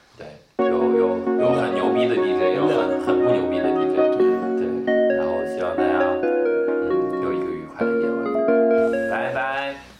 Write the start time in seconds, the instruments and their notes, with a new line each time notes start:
0.59 synth keys A#3 C#4 F#4, analog polysynth C#5
0.81 synth keys A#3 C#4 F#4
0.93 analog polysynth A#4
1.04 analog polysynth C#5
1.26 synth keys A#3 C#4 F#4
1.38 analog polysynth D#5
1.49 synth keys A#3 C#4 F#4
1.72 analog polysynth C#5
1.83 synth keys A#3 C#4 F#4
1.94 analog polysynth D#5
2.17 synth keys C#4 D#4 F#4, analog polysynth C#5
2.39 analog polysynth C#5
2.62 synth keys C#4 D#4 F#4
2.73 analog polysynth A#4
2.85 analog polysynth C#5
3.07 synth keys C#4 D#4 F#4
3.18 analog polysynth D#5
3.30 synth keys C#4 D#4 F#4
3.52 analog polysynth C#5
3.63 synth keys C#4 D#4 F#4
3.75 analog polysynth D#5
3.97 synth keys C#4 D#4 F#4, analog polysynth D#5
4.20 synth keys A#3 C#4 F#4, soft synth lead F#4
4.42 synth keys A#3 C#4 F#4
4.87 synth keys A#3 C#4 F#4, soft synth lead D#5
5.10 soft synth lead C#5
5.78 synth keys C#4 D#4 F#4
6.00 soft synth lead C#5
6.23 synth keys C#4 D#4 F4, soft synth lead B4
6.45 soft synth lead A#4
6.68 synth keys C#4 D#4 F4
6.91 soft synth lead F#4
7.13 soft synth lead F#4
7.81 synth keys A#3 C#4 F4, soft synth lead A#4
8.03 synth keys A#3 C#4 F4
8.26 soft synth lead G#4
8.48 synth keys A#3 C#4 F4, soft synth lead A#4
8.71 soft synth lead A#4
8.93 soft synth lead C#5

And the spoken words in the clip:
对，有有有很牛逼的 DJ，也有很很不牛逼的 DJ，对，对，然后希望大家嗯有一个愉快的夜晚，拜拜。